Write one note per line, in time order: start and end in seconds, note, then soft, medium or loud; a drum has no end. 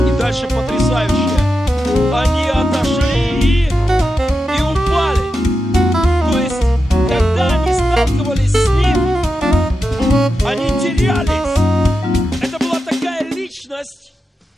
0.00 0.20 A#1 medium
0.00 0.21 C#4 medium
0.19 0.37 A1 medium
0.19 0.49 C4 medium
0.19 kick soft
0.19 ride medium
0.38 muted upright bass stroke soft
0.50 0.66 C2 medium
0.50 0.69 C4 medium
0.50 kick soft
0.50 hi-hat pedal soft
0.50 ride medium
0.67 0.78 G#3 medium
0.67 0.78 A#3 medium
0.67 0.78 C4 medium
0.67 0.78 C#4 medium
0.67 1.08 D#4 medium
0.67 0.79 F4 medium
0.67 muted upright bass stroke soft
0.67 ride soft
0.79 1.07 A#1 medium
0.79 kick soft
0.79 ride medium
1.08 1.36 F2 medium
1.08 1.24 G#3 medium
1.08 1.24 A#3 medium
1.08 1.24 C4 medium
1.08 1.25 C#4 medium
1.08 1.38 D#4 medium
1.08 1.25 F4 medium
1.08 kick soft
1.08 hi-hat pedal medium
1.08 ride medium
1.27 snare medium
1.27 ride soft
1.37 1.65 G2 medium
1.37 1.69 D4 medium
1.37 kick soft
1.37 ride medium
1.66 1.95 D2 medium
1.66 1.97 B3 medium
1.66 kick soft
1.66 hi-hat pedal medium
1.66 ride medium
1.77 snare soft
1.85 1.95 F#3 medium
1.85 1.95 A#3 medium
1.85 1.95 C4 medium
1.85 1.95 D#4 medium
1.85 1.95 G#4 medium
1.85 snare soft
1.85 ride soft
1.95 2.24 C2 medium
1.95 2.14 C4 medium
1.95 kick soft
1.95 ride medium
2.13 2.53 D#4 medium
2.25 2.53 D#2 medium
2.25 kick soft
2.25 hi-hat pedal medium
2.25 ride medium
2.43 ride medium
2.54 2.82 F2 medium
2.54 2.70 A3 medium
2.54 2.70 C4 medium
2.54 2.70 C#4 medium
2.54 2.86 D#4 medium
2.54 2.71 D#4 medium
2.54 2.71 F4 medium
2.72 snare medium
2.82 2.91 C#2 medium
2.82 2.99 A3 medium
2.82 2.99 C4 medium
2.82 2.99 C#4 medium
2.82 3.16 C#4 medium
2.82 3.00 D#4 medium
2.82 3.00 F4 medium
2.82 snare medium
2.82 hi-hat pedal medium
2.91 3.01 C2 medium
3.01 3.11 A1 medium
3.01 kick medium
3.01 crash medium
3.12 3.21 A#1 medium
3.12 3.42 A#3 medium
3.21 3.30 G#1 medium
3.29 3.40 F1 medium
3.29 3.40 G#3 medium
3.29 3.40 A#3 medium
3.29 3.40 C4 medium
3.29 3.40 C#4 medium
3.29 3.40 F4 medium
3.41 3.69 F1 medium
3.41 kick soft
3.41 hi-hat pedal medium
3.41 ride medium
3.70 3.99 G#1 medium
3.70 3.87 F4 medium
3.70 kick soft
3.70 ride medium
3.88 4.03 F#4 loud
3.88 ride soft
3.99 4.16 A#1 medium
3.99 4.18 D#4 medium
3.99 kick soft
3.99 snare soft
3.99 hi-hat pedal soft
3.99 ride medium
4.17 4.32 C4 medium
4.17 muted upright bass stroke soft
4.17 kick medium
4.17 ride soft
4.28 4.57 D#2 medium
4.28 4.47 C#4 medium
4.28 kick soft
4.28 ride medium
4.48 4.61 D4 medium
4.57 4.86 C2 medium
4.57 4.74 D#4 medium
4.57 kick soft
4.57 hi-hat pedal medium
4.57 ride medium
4.75 5.41 G4 loud
4.75 kick medium
4.75 ride soft
4.86 5.15 C#2 medium
4.86 kick soft
4.86 ride medium
5.15 5.44 D#2 medium
5.15 kick soft
5.15 hi-hat pedal soft
5.15 ride medium
5.34 5.72 G#3 medium
5.34 5.72 A#3 medium
5.34 5.72 C4 medium
5.34 5.72 D#4 medium
5.34 5.72 F4 medium
5.34 snare soft
5.34 ride soft
5.45 5.73 G#2 medium
5.45 kick soft
5.45 ride medium
5.74 6.02 F2 medium
5.74 5.90 G#3 medium
5.74 5.90 A#3 medium
5.74 5.90 C4 medium
5.74 5.91 D#4 medium
5.74 5.91 F4 medium
5.74 5.91 F#4 medium
5.74 kick soft
5.74 hi-hat pedal medium
5.74 ride medium
5.92 6.07 E4 medium
5.92 ride soft
6.03 6.31 D#2 medium
6.03 6.23 F4 medium
6.03 kick soft
6.03 ride medium
6.21 6.31 G#3 medium
6.21 6.32 A#3 medium
6.21 6.32 C4 medium
6.21 6.34 D#4 medium
6.21 6.32 D#4 medium
6.21 6.32 F4 medium
6.32 6.49 C#2 medium
6.32 6.49 C4 medium
6.32 kick soft
6.32 hi-hat pedal medium
6.32 ride medium
6.50 6.62 B3 medium
6.50 muted upright bass stroke soft
6.50 ride soft
6.61 6.89 C2 medium
6.61 6.77 A#3 medium
6.61 kick soft
6.61 ride medium
6.77 6.92 D#3 soft
6.90 7.00 D#2 medium
6.90 7.09 F#3 medium
6.90 7.06 F#3 medium
6.90 7.07 A#3 medium
6.90 7.07 C4 medium
6.90 7.07 D#4 medium
6.90 7.07 F#4 medium
6.90 kick soft
6.90 hi-hat pedal medium
6.90 ride medium
7.00 7.09 C2 medium
7.08 7.18 A#1 medium
7.08 7.21 A#3 loud
7.08 ride soft
7.19 7.48 F2 medium
7.19 7.39 A3 medium
7.19 kick soft
7.19 ride medium
7.37 7.47 F3 medium
7.37 7.47 A3 medium
7.37 7.47 C4 medium
7.37 7.51 C4 medium
7.37 7.48 D#4 medium
7.37 7.48 F4 medium
7.49 7.77 C2 medium
7.49 7.65 D#4 medium
7.49 kick soft
7.49 hi-hat pedal medium
7.49 ride medium
7.66 7.80 F#4 loud
7.66 ride soft
7.78 8.06 A#1 medium
7.78 7.95 F4 medium
7.78 kick soft
7.78 ride medium
7.96 8.03 A#3 medium
8.06 8.23 G#1 medium
8.06 8.23 G#3 medium
8.06 8.23 C4 medium
8.06 8.23 C#4 medium
8.06 8.23 D#4 medium
8.06 8.23 F4 medium
8.06 kick soft
8.06 hi-hat pedal medium
8.06 ride medium
8.25 ride soft
8.36 8.64 G1 medium
8.36 kick soft
8.36 ride medium
8.54 8.69 A4 loud
8.54 snare soft
8.65 8.93 B1 medium
8.65 8.83 G4 medium
8.65 kick soft
8.65 hi-hat pedal soft
8.65 ride medium
8.83 8.93 A#3 medium
8.83 8.93 C4 medium
8.83 8.94 D4 medium
8.83 8.93 D#4 medium
8.83 8.97 F#4 medium
8.83 8.93 F#4 medium
8.83 ride soft
8.94 9.22 C2 medium
8.94 9.06 F4 medium
8.94 kick soft
8.94 ride medium
9.05 9.16 F#4 medium
9.15 9.25 F4 medium
9.23 9.40 D#2 medium
9.23 9.41 D#4 medium
9.23 kick soft
9.23 hi-hat pedal medium
9.23 ride medium
9.41 9.51 F3 medium
9.41 9.51 A3 medium
9.41 9.51 C4 medium
9.41 9.53 D4 medium
9.41 9.51 D#4 medium
9.41 9.51 F4 medium
9.41 muted upright bass stroke soft
9.41 ride soft
9.52 9.69 F2 medium
9.52 9.70 D#4 medium
9.52 kick soft
9.52 ride medium
9.70 9.83 F#3 soft
9.70 muted upright bass stroke soft
9.70 kick soft
9.81 9.92 A2 medium
9.81 10.01 A3 medium
9.81 kick soft
9.81 hi-hat pedal soft
9.81 ride medium
9.91 10.00 F2 medium
9.91 snare soft
9.98 10.09 D#2 medium
9.98 10.09 G#3 medium
9.98 10.09 A#3 medium
9.98 10.09 C4 medium
9.98 10.12 C4 medium
9.98 10.09 C#4 medium
9.98 10.10 D#4 medium
9.98 snare soft
10.10 10.38 A#2 loud
10.10 10.28 C#4 loud
10.10 kick soft
10.10 ride medium
10.29 10.42 F3 medium
10.39 10.68 C3 medium
10.39 10.60 G#3 medium
10.39 kick soft
10.39 hi-hat pedal medium
10.39 ride medium
10.57 10.87 C#4 medium
10.57 ride soft
10.68 10.97 C#3 medium
10.68 10.84 G#3 medium
10.68 10.85 A#3 medium
10.68 10.85 C4 medium
10.68 10.85 C#4 medium
10.68 10.85 F4 medium
10.68 kick soft
10.68 ride medium
10.97 11.07 A#2 medium
10.97 11.14 G#3 medium
10.97 11.14 A#3 medium
10.97 11.14 C4 medium
10.97 11.14 C#4 medium
10.97 11.14 G#4 medium
10.97 kick soft
10.97 hi-hat pedal medium
10.97 ride medium
11.07 11.16 G#2 medium
11.15 11.26 F2 medium
11.15 ride soft
11.27 11.43 D#2 medium
11.27 11.46 D#4 medium
11.27 kick soft
11.27 ride medium
11.45 11.58 C#4 medium
11.45 muted upright bass stroke soft
11.55 11.84 F#2 medium
11.55 11.85 F#3 medium
11.55 11.85 A#3 medium
11.55 11.85 C#4 medium
11.55 11.85 D#4 medium
11.55 12.03 D#4 medium
11.55 11.85 F4 medium
11.55 kick soft
11.55 hi-hat pedal medium
11.55 ride medium
11.85 12.13 G#2 medium
11.85 kick soft
11.85 ride medium
12.03 12.13 F#3 medium
12.03 12.13 A#3 medium
12.03 12.14 C4 medium
12.03 12.14 D#4 medium
12.03 12.14 F4 medium
12.14 12.24 F2 loud
12.14 kick soft
12.14 hi-hat pedal medium
12.14 ride medium
12.24 12.34 D#2 medium
12.32 12.43 C2 medium
12.32 snare medium
12.32 ride soft
12.43 snare medium
12.61 snare loud
12.73 snare medium
12.73 hi-hat pedal medium
12.91 snare medium
13.02 high tom loud
13.20 high tom medium
13.31 hi-hat pedal soft
13.31 high tom medium